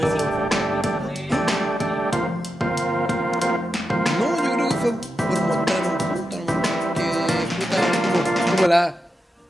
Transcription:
Already playing: impact
0.03 A1 G3 A3 D4 G4, kick
0.19 closed hi-hat
0.51 G1 G3 A3 D4 G4, cross-stick, snare, closed hi-hat
0.84 G1 G3 A3 D4 G4, kick, closed hi-hat
1.16 closed hi-hat
1.32 F1 G3 A3 D4 G4, kick
1.48 cross-stick, snare, closed hi-hat
1.80 G3 A3 D4 G4, kick, closed hi-hat
2.12 F1 F3 A#3 C4 F4, kick, closed hi-hat
2.45 closed hi-hat
2.61 G1 F3 A#3 C4 F4, kick
2.77 closed hi-hat
3.09 F1 F3 A#3 C4 F4, kick, closed hi-hat
3.41 F1 F3 A#3 C4 F4, closed hi-hat
3.74 snare, closed hi-hat
3.90 E1 F3 A#3 C4 F4, kick
4.06 cross-stick, snare, closed hi-hat
4.38 F3 A#3 C4 F4, closed hi-hat
4.70 C2 E3 G3 C4 E4, kick, closed hi-hat, shaker
4.87 shaker
5.03 closed hi-hat, shaker
5.19 D2 E3 G3 C4 E4, kick, shaker
5.35 closed hi-hat, shaker
5.51 shaker
5.67 C2 E3 G3 C4 E4, cross-stick, snare, closed hi-hat
5.83 shaker
5.99 C2 E3 G3 C4 E4, kick, closed hi-hat, shaker
6.16 shaker
6.32 closed hi-hat, shaker
6.48 A#1 E3 G3 C4 E4, kick, shaker
6.64 cross-stick, snare, closed hi-hat, shaker
6.81 shaker
6.96 E3 G3 C4 E4, kick, closed hi-hat, shaker
7.13 shaker
7.28 A#1 F3 A#3 D4 F4, kick, snare, closed hi-hat, shaker
7.40 snare
7.45 shaker
7.50 snare
7.61 snare, closed hi-hat, shaker
7.72 snare
7.77 C2 F3 A#3 D4 F4, shaker
7.82 snare
7.93 snare, closed hi-hat, shaker
8.04 snare
8.10 shaker
8.15 snare
8.25 A#1 F3 A#3 D4 F4, closed hi-hat, shaker
8.36 snare
8.41 shaker
8.47 snare
8.58 A#1 F3 A#3 D4 F4, snare, closed hi-hat, shaker

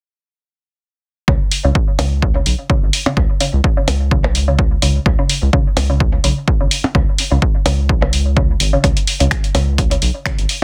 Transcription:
1.28 C#2 C#3, kick, percussion blips
1.51 open hi-hat
1.64 C#2 C#3
1.75 kick
1.99 C#2 C#3, open hi-hat, percussion blips
2.22 kick
2.35 C#3
2.46 B1, open hi-hat
2.70 C#3, kick
2.83 G#1
2.93 open hi-hat
3.06 C#3, percussion blips
3.17 C#2, kick, percussion blips
3.40 C#3, open hi-hat
3.53 C#2
3.64 kick
3.77 C#3
3.88 C#2, open hi-hat, percussion blips
4.11 B1 C#3, kick
4.24 percussion blips
4.35 C#2, open hi-hat
4.48 C#3
4.59 kick
4.82 C#2 C#3, open hi-hat
5.06 C#2, kick, percussion blips
5.19 C#3
5.29 open hi-hat
5.42 C#2
5.53 C#3, kick
5.77 C#2, open hi-hat, percussion blips
5.90 C#3
6.00 kick
6.24 B1 C#3, open hi-hat
6.48 kick
6.61 G#1 C#3
6.71 open hi-hat
6.84 percussion blips
6.95 C#2 C#3, kick, percussion blips
7.18 open hi-hat
7.31 C#2 C#3
7.42 kick
7.66 C#2 C#3, open hi-hat, percussion blips
7.89 B1, kick
8.02 C#3, percussion blips
8.13 C#2, open hi-hat
8.37 C#3, kick
8.60 G#1, open hi-hat
8.73 C#3
8.84 C#2 C#3, kick, closed hi-hat, percussion blips
8.97 closed hi-hat
9.07 open hi-hat
9.20 C#2 C#3, closed hi-hat
9.31 finger snap, kick, closed hi-hat
9.44 closed hi-hat
9.55 C#2 C#3, open hi-hat, percussion blips
9.78 kick, closed hi-hat
9.91 C#3, closed hi-hat
10.02 B1, open hi-hat
10.26 C#3, finger snap, kick, closed hi-hat
10.38 G#1, closed hi-hat
10.49 open hi-hat

